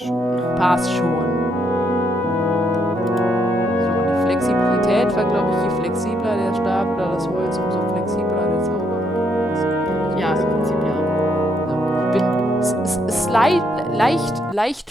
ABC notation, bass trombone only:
X:1
M:4/4
L:1/8
Q:1/4=83
K:B
V:1 name="Bass trombone" clef=bass
B,,3 E,, F,,2 G,,2 | A,,2 F,,2 B,,,2 D,,2 | F,, G,, F,, C,, D,, G,, F,, E,, | F,,3 C,, D,,2 F,,2 |
[K:Cblyd] =B,,3 ^F,, A,, z _B,,2 |]